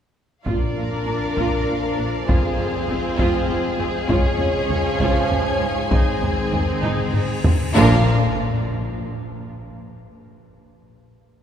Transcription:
0.45 0.55 A#1 soft
0.45 4.05 F2 medium
0.45 1.34 A#2 medium
0.45 0.55 A#2 soft
0.45 4.05 F3 medium
0.45 2.25 A#3 soft
0.45 2.25 D4 medium
0.45 2.25 D4 soft
0.45 0.75 F4 medium
0.45 5.88 F4 soft
0.45 2.25 A#4 soft
0.45 2.24 D5 soft
0.45 4.06 F5 soft
0.45 taiko medium
0.77 0.86 A#1 soft
0.77 0.86 A#2 soft
0.77 0.85 F4 soft
1.07 1.16 A#1 soft
1.07 1.16 A#2 soft
1.07 1.15 D4 soft
1.37 1.47 A#1 medium
1.37 1.46 A#2 soft
1.37 1.66 F4 medium
1.37 taiko medium
1.68 1.77 A#1 soft
1.68 1.76 A#2 soft
1.68 1.76 F4 soft
1.98 2.07 A#1 soft
1.98 2.06 A#2 soft
1.98 2.06 D4 soft
2.27 2.37 F1 medium
2.27 3.15 F2 medium
2.27 2.37 F2 medium
2.27 5.88 G#3 medium
2.27 4.05 C4 medium
2.27 4.10 C4 medium
2.27 2.57 F4 medium
2.27 5.87 G#4 medium
2.27 7.76 G#4 medium
2.27 4.09 C5 medium
2.27 taiko medium
2.58 2.67 F1 medium
2.58 2.66 F2 medium
2.58 2.68 F4 soft
2.88 2.97 F1 medium
2.88 2.96 F2 medium
2.88 2.98 C4 medium
3.19 3.27 F1 medium
3.19 3.27 F2 medium
3.19 3.47 F4 medium
3.19 taiko medium
3.49 3.57 F1 medium
3.49 3.57 F2 medium
3.49 3.57 F4 medium
3.79 3.87 F1 medium
3.79 3.87 F2 medium
3.79 3.87 C4 soft
4.08 4.17 C#2 medium
4.08 7.40 G#2 medium
4.08 5.87 F3 medium
4.08 5.91 C#4 medium
4.08 5.88 C#4 medium
4.08 4.37 F4 medium
4.08 5.88 C#5 medium
4.08 7.75 G#5 medium
4.08 taiko medium
4.39 4.47 C#2 medium
4.39 4.47 F4 medium
4.39 taiko low soft
4.69 4.77 C#2 medium
4.69 4.78 C#4 soft
4.69 taiko low medium
4.99 5.07 C#2 medium
4.99 5.08 C#2 medium
4.99 5.28 F4 medium
4.99 taiko medium
5.30 5.38 C#2 soft
5.30 5.38 F4 medium
5.30 taiko low medium
5.60 5.68 C#2 soft
5.60 5.69 C#2 soft
5.60 5.69 C#4 soft
5.91 5.99 G#1 medium
5.91 5.99 G#2 medium
5.91 7.40 D#3 medium
5.91 7.41 G#3 medium
5.91 7.76 C4 medium
5.91 7.41 C4 medium
5.91 6.20 D#4 medium
5.91 7.75 D#4 medium
5.91 7.52 G#4 medium
5.91 7.52 C5 soft
5.91 taiko medium
5.91 cymbal swell soft
6.21 6.29 G#1 soft
6.21 6.31 G#2 soft
6.21 6.30 D#4 soft
6.21 taiko low soft
6.51 6.59 G#1 soft
6.51 6.61 G#2 soft
6.51 6.61 C4 soft
6.51 taiko low medium
6.82 6.90 G#1 medium
6.82 6.92 G#2 medium
6.82 7.12 D#4 medium
6.82 taiko mid medium
7.13 7.21 G#1 soft
7.13 7.22 G#2 soft
7.13 7.22 D#4 soft
7.13 taiko low-mid medium
7.44 7.52 G#1 soft
7.44 7.53 G#2 soft
7.44 7.53 C4 soft
7.44 taiko low loud
7.75 8.10 A#1 loud
7.75 8.02 F2 medium
7.75 8.09 A#2 medium
7.75 8.04 A#2 loud
7.75 8.01 F3 medium
7.75 8.01 A#3 medium
7.75 8.10 A#3 medium
7.75 8.01 D4 medium
7.75 8.09 D4 medium
7.75 8.10 D4 medium
7.75 8.09 F4 medium
7.75 8.09 A#4 medium
7.75 8.10 A#4 medium
7.75 8.10 F5 medium
7.75 impact medium

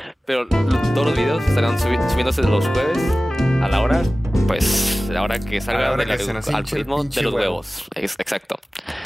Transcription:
0.50 0.82 G2 medium
0.50 0.60 A#2 medium
0.50 0.69 E3 medium
0.50 0.69 A3 soft
0.50 0.69 D4 soft
0.50 0.62 E4 medium
0.50 0.69 G4 soft
0.50 0.70 A#4 medium
0.50 ride medium
0.71 1.01 D3 medium
0.71 1.02 F4 medium
0.71 kick medium
0.71 ride medium
0.82 1.14 A#2 medium
0.82 1.01 D3 soft
0.82 1.01 G3 soft
0.82 1.01 C4 soft
0.82 1.02 F4 soft
0.82 1.02 C5 medium
0.82 hi-hat pedal medium
0.94 snare soft
1.03 1.14 E3 medium
1.03 1.16 G4 medium
1.03 snare soft
1.03 ride soft
1.15 1.46 A2 medium
1.15 1.37 F3 medium
1.15 1.39 A4 loud
1.15 ride medium
1.36 1.67 D3 medium
1.36 1.68 G4 medium
1.46 1.78 G2 medium
1.46 1.65 D3 medium
1.46 1.65 G3 soft
1.46 1.65 C4 medium
1.46 1.66 F4 medium
1.46 1.66 A4 medium
1.46 ride medium
1.67 1.79 D3 medium
1.67 1.79 F4 medium
1.67 snare soft
1.79 1.90 E2 medium
1.79 2.28 A#2 medium
1.79 2.28 D4 medium
1.79 hi-hat pedal medium
1.79 ride medium
1.90 2.00 D2 soft
1.97 2.10 A#1 medium
1.97 2.09 F3 medium
1.97 2.09 A#3 medium
1.97 2.09 E4 medium
1.97 2.10 A4 medium
1.97 2.10 C5 medium
1.97 snare soft
2.11 2.42 D2 medium
2.11 ride medium
2.31 kick soft
2.42 2.74 G2 medium
2.42 2.62 C3 medium
2.42 2.60 E3 medium
2.42 2.60 A3 medium
2.42 2.61 D4 medium
2.42 2.61 G4 medium
2.42 2.61 A#4 medium
2.42 ride medium
2.46 2.63 E4 medium
2.63 2.98 C3 medium
2.63 2.98 F4 medium
2.74 2.93 F2 medium
2.74 hi-hat pedal soft
2.74 ride medium
2.94 3.05 C3 medium
2.94 3.09 E3 medium
2.94 3.05 F3 medium
2.94 3.06 A#3 medium
2.94 3.06 E4 medium
2.94 3.06 G4 medium
2.94 3.11 G4 medium
2.94 muted upright bass stroke soft
2.94 ride medium
3.07 3.38 D2 medium
3.07 3.30 F3 medium
3.07 3.32 A4 medium
3.28 4.03 C3 medium
3.28 4.04 G4 medium
3.37 3.69 C2 medium
3.37 3.56 C3 medium
3.37 3.56 F3 soft
3.37 3.57 A#3 medium
3.37 3.57 E4 medium
3.37 3.57 G4 medium
3.37 ride medium
3.69 4.01 A#1 medium
3.69 snare soft
3.69 hi-hat pedal medium
3.90 4.01 C3 medium
3.90 4.01 F3 medium
3.90 4.01 A#3 medium
3.90 4.01 E4 medium
3.90 4.01 G4 medium
3.90 snare medium
4.02 4.33 A1 medium
4.02 hi-hat pedal medium
4.02 mid tom medium
4.24 mid tom medium
4.33 4.46 G1 medium
4.33 4.46 G2 medium
4.33 4.46 G3 medium
4.33 4.46 A#3 medium
4.33 4.47 F4 medium
4.33 4.47 A4 medium
4.33 kick medium
4.33 snare medium
4.59 7.73 G1 medium
4.59 7.76 G2 medium
4.59 7.76 G3 medium
4.59 7.77 A#3 medium
4.59 7.78 F4 medium
4.59 7.78 A4 medium
4.59 kick medium
4.59 crash medium
4.67 7.73 C5 soft
4.74 7.76 E5 soft
4.83 7.81 G5 soft
4.92 7.85 C6 soft
5.01 7.90 E6 soft
5.12 7.96 G6 soft
5.24 8.01 C7 soft

